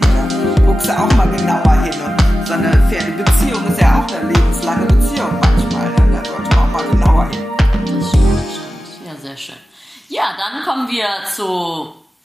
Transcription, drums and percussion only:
0.03 kick, clap
0.30 open hi-hat
0.44 high conga
0.57 kick
0.84 open hi-hat, high conga
0.98 low conga
1.11 kick, clap
1.25 high conga, low conga
1.38 open hi-hat, low conga
1.65 kick, high conga
1.92 open hi-hat
2.07 high conga
2.19 kick, clap
2.46 open hi-hat
2.60 high conga
2.73 kick
3.00 open hi-hat, high conga
3.27 kick, clap
3.41 clap, high conga
3.54 open hi-hat
3.69 low conga
3.81 kick, high conga
4.09 open hi-hat
4.23 high conga
4.35 kick, clap
4.62 open hi-hat
4.77 high conga
4.89 kick
5.16 open hi-hat, high conga
5.31 low conga
5.44 kick, clap
5.57 high conga, low conga
5.71 open hi-hat, low conga
5.98 kick, high conga
6.25 open hi-hat
6.39 high conga
6.52 kick, clap
6.79 open hi-hat
6.93 kick, high conga
7.06 kick
7.32 open hi-hat, high conga
7.60 kick, clap
7.74 clap, high conga
7.87 open hi-hat
8.01 low conga
8.14 kick, crash

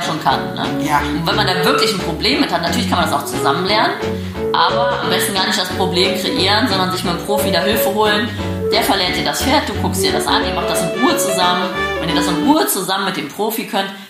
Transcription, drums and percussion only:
0.17 snare
0.30 brush sweep, kick, snare
0.63 kick, snare, hi-hat pedal
0.84 snare
0.97 brush sweep, kick, snare
1.31 kick, snare, hi-hat pedal
1.65 brush sweep, kick, snare
1.98 kick, snare, hi-hat pedal
2.19 snare
2.32 brush sweep, kick, snare
2.66 kick, snare, hi-hat pedal
2.87 snare
3.00 brush sweep, kick, snare
3.33 kick, snare, hi-hat pedal
3.54 snare
3.67 brush sweep, kick, snare
4.01 kick, snare, hi-hat pedal
4.22 snare
4.34 brush sweep, kick, snare
4.68 kick, snare, hi-hat pedal
4.80 snare
4.89 snare
4.91 snare
5.02 brush sweep, kick, snare
5.36 kick, snare, hi-hat pedal
5.69 brush sweep, kick, snare
6.03 kick, snare, hi-hat pedal
6.24 snare
6.37 brush sweep, kick, snare
6.70 kick, snare, hi-hat pedal
6.92 snare
7.04 brush sweep, kick, snare
7.37 kick, snare, hi-hat pedal
7.59 snare
7.71 brush sweep, kick, snare
8.05 kick, snare, hi-hat pedal
8.26 snare
8.38 brush sweep, kick, snare
8.72 kick, snare, hi-hat pedal
8.93 snare
9.06 brush sweep, kick, snare
9.39 kick, snare, hi-hat pedal
9.61 snare
9.73 brush sweep, kick, snare
10.07 kick, snare, hi-hat pedal
10.28 kick, snare
10.40 brush sweep, snare
10.74 kick, snare, hi-hat pedal
10.95 snare
11.08 brush sweep, kick, snare
11.42 kick, snare, hi-hat pedal
11.63 snare
11.75 brush sweep, kick, snare
12.09 kick, snare, hi-hat pedal
12.30 snare
12.42 brush sweep, kick, snare

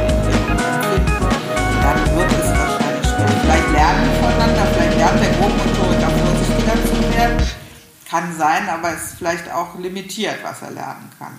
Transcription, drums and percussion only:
0.08 kick, open hi-hat, ride, high conga, shaker
0.23 high bongo, shaker
0.34 snare, clap, ride, shaker
0.48 high conga
0.57 snare, open hi-hat, ride, high bongo, shaker
0.72 shaker
0.82 ride, high bongo, shaker
0.97 kick, high conga
1.07 kick, open hi-hat, ride, shaker
1.21 ride, high bongo, low conga, shaker
1.31 snare, clap, ride, high conga, shaker
1.46 high bongo
1.57 open hi-hat, ride, shaker
1.71 snare, high conga, shaker
1.82 kick, ride, high bongo, shaker
1.95 snare
2.05 kick, open hi-hat, ride, high bongo, high conga, shaker
2.20 shaker
2.31 snare, clap, ride, shaker
2.44 ride, high bongo, high conga
2.55 kick, open hi-hat, ride, shaker
2.69 high bongo, shaker
2.80 snare, ride, shaker
2.94 high conga
3.04 kick, open hi-hat, ride, high bongo, shaker
3.19 low conga, shaker
3.28 snare, clap, ride, high bongo, high conga, shaker
3.36 snare, ride
3.43 snare, ride
3.48 snare, ride
3.53 snare, open hi-hat, ride, shaker
3.67 high bongo, high conga, shaker
3.78 kick, crash
4.03 snare
4.12 snare
4.21 snare
4.29 snare
4.38 snare
4.46 snare
4.54 snare
4.64 snare
4.72 snare
4.80 snare
4.89 snare
4.97 snare
5.05 snare
5.15 snare
5.23 snare
5.31 snare
5.41 snare
5.48 snare
5.57 snare
5.66 snare
5.73 snare
5.82 snare
5.91 snare
5.98 snare
6.07 snare
6.16 snare
6.24 snare
6.33 snare
6.41 snare
6.49 snare
6.59 snare
6.67 snare
6.75 snare
6.84 snare
6.92 snare
7.00 snare
7.10 snare
7.18 snare
7.39 kick, crash

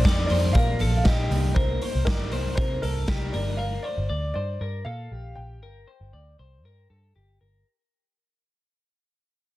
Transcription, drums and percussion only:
0.05 kick, snare, closed hi-hat
0.30 open hi-hat
0.55 kick, closed hi-hat
0.80 open hi-hat
1.05 kick, snare, closed hi-hat
1.31 open hi-hat
1.56 kick, closed hi-hat
1.81 open hi-hat
2.07 kick, snare, closed hi-hat
2.31 open hi-hat
2.57 kick, closed hi-hat
2.83 open hi-hat
3.08 kick, snare, closed hi-hat
3.34 open hi-hat

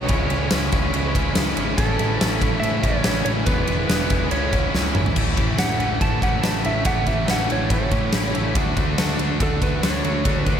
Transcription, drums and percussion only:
0.08 kick, ride
0.30 ride
0.51 snare, ride
0.72 kick, ride
0.94 ride
1.15 kick, ride
1.35 snare, ride
1.57 ride
1.78 kick, ride
1.99 ride
2.21 snare, ride
2.42 kick, ride
2.63 ride
2.83 kick, ride
3.04 snare, ride
3.26 ride
3.46 kick, ride
3.67 ride
3.89 snare, ride
4.10 kick, ride
4.31 ride
4.53 kick, ride
4.75 snare
4.95 mid tom
5.06 floor tom
5.16 kick, crash
5.37 kick, ride
5.58 snare, ride
5.80 ride
6.01 kick, ride
6.22 kick, ride
6.43 snare, ride
6.64 ride
6.85 kick, ride
7.07 kick, ride
7.28 snare, ride
7.50 ride
7.70 kick, ride
7.91 kick, ride
8.12 snare, ride
8.35 ride
8.55 kick, ride
8.77 kick, ride
8.98 snare, ride
9.19 ride
9.40 kick, ride
9.62 kick, ride
9.83 snare, ride
10.04 ride
10.25 kick, ride
10.46 kick, ride

